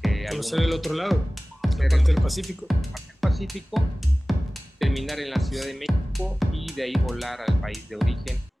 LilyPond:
<<
  \new Staff \with { instrumentName = "Sub bass" } { \clef bass \time 4/4 \key b \dorian \tempo 4 = 113 fis,,16 r4. r16 fis,,16 r4 cis,8. | fis,,16 r2. r16 cis,16 r16 | b,,16 r4. r16 b,,16 r4 fis,,8. | b,,16 r2. r16 fis,,16 r16 | }
  \new DrumStaff \with { instrumentName = "Drums" } \drummode { \time 4/4 bd8 hh8 bd16 hh16 hh8 bd8 hh8 bd8 hh8 | bd8 hh8 bd16 hh16 hh8 bd8 hh8 bd8 hh8 | bd8 hh8 bd16 hh16 hh8 bd8 hh8 bd8 hh8 | bd8 hh8 bd16 hh16 hh8 bd8 hh8 bd8 hh8 | }
>>